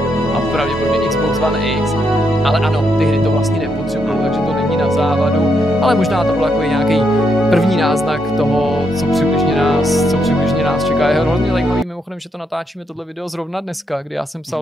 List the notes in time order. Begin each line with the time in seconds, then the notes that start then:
Already playing: E1 E2 G#3 B3 E4 B5
0.06 B4
0.26 G#3 C#5
0.70 A3
1.11 G#1 G#2 G#3 B3 E4 B4
1.35 A4
1.78 G#4
1.97 F#4
2.18 E4
2.60 G#4
2.79 G#3 C#4 E4
3.24 D#4
3.64 F#1 F#2 A3 C#4 D#4 F#5
4.07 F#4
4.29 G#4
4.48 A3 C#4 A4
4.69 B4
5.12 C#5
5.31 A3 D#5
5.74 B3
6.13 A1 A2 A3 C#4 C#5
6.36 B4
6.79 A4
6.98 G#4
7.20 F#4
7.40 G#4
7.62 A4
7.79 A3 C#4 F#4
8.65 F#1 F#2 A#3 E4 F#5
9.08 E4
9.31 F#4
9.51 D#4 G#4
9.73 A#4
10.16 B4
10.36 A#3 C#4 E4 C#5
10.80 F#4
11.20 B1 B2 B3 D#4
11.63 A4